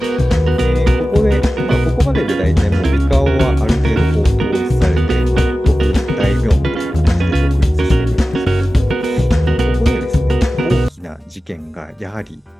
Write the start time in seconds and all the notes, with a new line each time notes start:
Already playing: G#3 F#4 A#4 B4
0.02 B3 F#4 A#4, closed hi-hat
0.18 B1, muted clean electric guitar stroke, closed hi-hat, high conga
0.30 D#2, muted clean electric guitar stroke, kick, snare, closed hi-hat
0.46 B3 F#4 A#4
0.58 B1 B3 F#4 A#4, closed hi-hat
0.74 muted clean electric guitar stroke, closed hi-hat
0.86 B3 F#4 A#4, kick, closed hi-hat, muted conga, low conga
1.01 muted clean electric guitar stroke, muted conga
1.14 C#2, muted clean electric guitar stroke, kick, closed hi-hat, high conga
1.31 B3 F#4 A#4, closed hi-hat
1.42 muted clean electric guitar stroke, kick, snare, closed hi-hat, muted conga
1.57 B3 F#4 A#4, muted conga, high conga
1.69 B1 B3 F#4 A#4, open hi-hat, low conga
1.86 muted clean electric guitar stroke, closed hi-hat
2.00 C#2 C#3 B3 F4, muted clean electric guitar stroke, kick, closed hi-hat, low conga
2.15 C#4 F4 B4, muted conga, high conga
2.28 C#4 F4 B4, closed hi-hat
2.43 D#2, closed hi-hat, high conga
2.56 F2, muted clean electric guitar stroke, kick, snare, closed hi-hat
2.72 C#4 F4 B4, snare, closed hi-hat, muted conga
2.84 C#2 C#4 F4 B4, closed hi-hat
2.98 muted clean electric guitar stroke, closed hi-hat
3.10 D#2 D#3 C#4 F#4, muted clean electric guitar stroke, kick, closed hi-hat, muted conga, low conga
3.14 A#3
3.26 C#4 F#4 A#4, muted conga
3.39 C#2 C#4 F#4 A#4, kick, closed hi-hat, high conga
3.56 muted clean electric guitar stroke, closed hi-hat
3.66 C#2, muted clean electric guitar stroke, kick, snare, closed hi-hat, muted conga
3.85 C#4 F#4 A#4, closed hi-hat, muted conga, high conga
3.96 D#2 C#4 F#4 A#4, open hi-hat, low conga
4.12 muted clean electric guitar stroke, closed hi-hat
4.24 G#1 G#3 A#4 B4, muted clean electric guitar stroke, kick, closed hi-hat, muted conga, low conga
4.40 B3 F#4 A#4, muted conga, high conga
4.52 B3 F#4 A#4, closed hi-hat
4.69 B1, muted clean electric guitar stroke, closed hi-hat, high conga
4.81 D#2, muted clean electric guitar stroke, kick, snare, closed hi-hat, muted conga
4.97 B3 F#4 A#4, closed hi-hat, muted conga
5.09 B1 B3 F#4 A#4, closed hi-hat
5.25 muted clean electric guitar stroke, closed hi-hat
5.37 B3 F#4 A#4, kick, closed hi-hat, low conga
5.53 muted clean electric guitar stroke
5.64 C#2, muted clean electric guitar stroke, kick, closed hi-hat, high conga
5.80 B3 F#4 A#4, closed hi-hat
5.93 muted clean electric guitar stroke, kick, snare, closed hi-hat, muted conga
6.08 B3 F#4 A#4, high conga
6.20 B1 B3 F#4 A#4, open hi-hat, low conga
6.34 muted clean electric guitar stroke
6.39 closed hi-hat
6.49 C#2 C#3 B3 F4, muted clean electric guitar stroke, kick, closed hi-hat, low conga
6.65 C#4 F4 B4, high conga
6.75 C#4 F4 B4
6.80 closed hi-hat
6.92 D#2, muted clean electric guitar stroke, closed hi-hat, high conga
7.04 F2, muted clean electric guitar stroke, kick, snare, closed hi-hat
7.20 C#4 F4 B4
7.32 C#2 C#4 F4 B4, closed hi-hat
7.49 muted clean electric guitar stroke, closed hi-hat
7.62 D#2 D#3 A#3 C#4 F#4, muted clean electric guitar stroke, kick, closed hi-hat, low conga
7.78 C#4 F#4 A#4, closed hi-hat, muted conga
7.89 A#1 C#4 F#4 A#4, kick, closed hi-hat, high conga
8.06 muted clean electric guitar stroke, closed hi-hat
8.18 muted clean electric guitar stroke, kick, snare, closed hi-hat, muted conga
8.33 C#4 F#4 A#4, muted conga, high conga
8.46 F#1 C#4 F#4 A#4, open hi-hat, low conga
8.62 muted clean electric guitar stroke, closed hi-hat
8.75 G#1 G#3 F#4 A#4 B4, muted clean electric guitar stroke, kick, closed hi-hat, low conga
8.90 B3 F#4 A#4, muted conga, high conga
9.03 B3 F#4 A#4, closed hi-hat
9.18 B1, closed hi-hat, high conga
9.31 D#2, muted clean electric guitar stroke, kick, snare, closed hi-hat, muted conga
9.46 B3 F#4 A#4, muted conga
9.58 B1 B3 F#4 A#4, closed hi-hat
9.74 muted clean electric guitar stroke, closed hi-hat
9.85 B3 F#4 A#4, kick, closed hi-hat, muted conga, low conga
10.01 muted clean electric guitar stroke, closed hi-hat, muted conga
10.13 C#2, muted clean electric guitar stroke, kick, closed hi-hat, high conga
10.30 B3 F#4 A#4, closed hi-hat
10.41 muted clean electric guitar stroke, kick, snare, closed hi-hat
10.58 B3 F#4 A#4, muted conga, high conga
10.70 B1 B3 F#4 A#4, open hi-hat, low conga